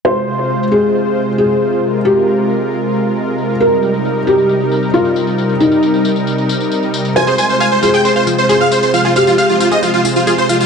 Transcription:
<<
  \new Staff \with { instrumentName = "Supersaw synth" } { \time 4/4 \key f \minor \tempo 4 = 135 r1 | r1 | r1 | r1 |
aes''16 c''16 aes''16 c''16 aes''16 c''16 c''16 g''16 c''16 c''16 r16 c''16 c''16 f''16 c''16 c''16 | f''16 f'16 f''16 f'16 f''16 f'16 f'16 ees''16 f'16 f'16 r16 f'16 f'16 c''16 f'16 f'16 | }
  \new Staff \with { instrumentName = "Synth arpeggio sound" } { \time 4/4 \key f \minor r1 | r1 | r1 | r1 |
f'16 aes'16 c''16 r16 f''16 r16 f'16 aes'16 c''16 f''16 f'16 r16 aes'16 c''16 f''16 r16 | f'16 aes'16 c''16 r16 f''16 r16 f'16 aes'16 c''16 f''16 f'16 r16 aes'16 c''16 f''16 r16 | }
  \new Staff \with { instrumentName = "Felt piano" } { \time 4/4 \key f \minor c''4. aes'4. aes'4~ | aes'8 g'2.~ g'8 | bes'4. g'4. f'4~ | f'8 ees'2.~ ees'8 |
c''4. aes'4. aes'4~ | aes'8 g'2.~ g'8 | }
  \new Staff \with { instrumentName = "Analog synth pad" } { \time 4/4 \key f \minor <c aes f' c''>8 <c aes f' c''>16 <c aes f' c''>8 <c aes f' c''>8 <c aes f' c''>8 <c aes f' c''>8 <c aes f' c''>16 <c aes f' c''>8 <c aes f' c''>8 | <c aes f' bes'>8 <c aes f' bes'>16 <c aes f' bes'>8 <c aes f' bes'>8 <c aes f' bes'>8 <c aes f' bes'>8 <c aes f' bes'>16 <c aes f' bes'>8 <c aes f' bes'>8 | <c g ees' bes'>8 <c g ees' bes'>16 <c g ees' bes'>8 <c g ees' bes'>8 <c g ees' bes'>8 <c g ees' bes'>8 <c g ees' bes'>16 <c g ees' bes'>8 <c g ees' bes'>8 | <c g ees' bes'>8 <c g ees' bes'>16 <c g ees' bes'>8 <c g ees' bes'>8 <c g ees' bes'>8 <c g ees' bes'>8 <c g ees' bes'>16 <c g ees' bes'>8 <c g ees' bes'>8 |
<c aes f' c''>8 <c aes f' c''>16 <c aes f' c''>8 <c aes f' c''>8 <c aes f' c''>8 <c aes f' c''>8 <c aes f' c''>16 <c aes f' c''>8 <c aes f' c''>8 | <c aes f' c''>8 <c aes f' c''>16 <c aes f' c''>8 <c aes f' c''>8 <c aes f' c''>8 <c aes f' c''>8 <c aes f' c''>16 <c aes f' c''>8 <c aes f' c''>8 | }
  \new DrumStaff \with { instrumentName = "Drums" } \drummode { \time 4/4 r8 tamb8 r4 tamb8 tamb8 r8 tamb16 tamb16 | tamb16 tamb16 tamb16 tamb16 tamb16 tamb16 tamb16 tamb16 tamb16 tamb16 tamb16 tamb16 tamb16 tamb16 tamb16 tamb16 | tamb16 tamb16 tamb16 tamb16 tamb16 tamb16 tamb16 tamb16 tamb16 tamb16 tamb16 tamb16 tamb16 tamb16 tamb16 tamb16 | tamb16 tamb16 tamb16 tamb16 tamb16 tamb16 tamb16 tamb16 tamb16 tamb16 tamb16 tamb16 tamb16 tamb16 tamb16 tamb16 |
tamb16 tamb16 tamb16 tamb16 tamb16 tamb16 tamb16 tamb16 tamb16 tamb16 tamb16 tamb16 tamb16 tamb16 tamb16 tamb16 | tamb16 tamb16 tamb16 tamb16 tamb16 tamb16 tamb16 tamb16 tamb16 tamb16 tamb16 tamb16 tamb16 tamb16 tamb16 tamb16 | }
>>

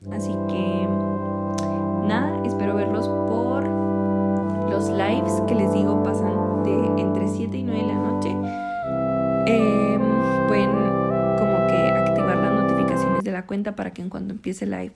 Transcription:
<<
  \new Staff \with { instrumentName = "Cornet" } { \time 12/8 \key c \major \tempo 4. = 55 c''2. b'2.~ | b'1 r8 b'4 f''8 | e''4 d''8 c''4 d''8 e''4. d''4 c''8 | }
  \new Staff \with { instrumentName = "Flugelhorn" } { \time 12/8 \key c \major e'4. e'4. e'2. | e'4. d'2~ d'8 r8 d'4 r8 | g'1. | }
  \new Staff \with { instrumentName = "Trombone section" } { \clef bass \time 12/8 \key c \major g4. e8 e8 f8 g2. | a1~ a8 b4 r8 | c'1. | }
  \new Staff \with { instrumentName = "Trombone" } { \clef bass \time 12/8 \key c \major e4. g2. g4. | e8 d8 f8 e8 d8 f8 e4 r8 d4 r8 | e1. | }
  \new Staff \with { instrumentName = "Tuba" } { \clef bass \time 12/8 \key c \major g,1. | g,1~ g,4. r8 | c,1. | }
>>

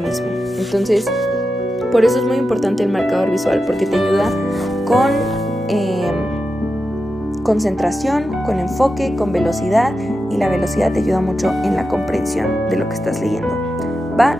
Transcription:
<<
  \new Staff \with { instrumentName = "Grand piano" } { \time 2/4 \key e \dorian \tempo 4 = 59 d''4 cis''8. a'16 | b'4 e''8 e''8 | \key d \major d''4 cis''4 | d''4. g''8 |
fis''4 e''4 | d''4 fis''8 d''8 | cis''4 b'4 | }
  \new Staff \with { instrumentName = "Grand piano" } { \time 2/4 \key e \dorian b,16 fis16 fis'16 b16 fis16 b16 fis'16 b16 | b,16 b16 d'16 g'16 d'16 e'16 d'16 g16 | \key d \major g,16 e16 b16 g'16 a,16 e16 b16 g'16 | d,16 a,16 a16 fis'16 d'16 a'16 d'16 fis16 |
\tuplet 3/2 { d,8 <fis a d'>8 <fis a d'>8 a,8 <g a cis'>8 <g a cis'>8 } | \tuplet 3/2 { d,8 <fis a d'>8 <fis a d'>8 <fis a d'>8 <fis a d'>8 <fis a d'>8 } | \tuplet 3/2 { a,8 <e a e'>8 <e a e'>8 e,8 <gis d' e'>8 <gis d' e'>8 } | }
>>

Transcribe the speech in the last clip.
mismo. Entonces, por eso es muy importante el marcador visual, porque te ayuda con, em, concentración, con enfoque, con velocidad y la velocidad te ayuda mucho en la comprensión de lo que estás leyendo. ¿Va?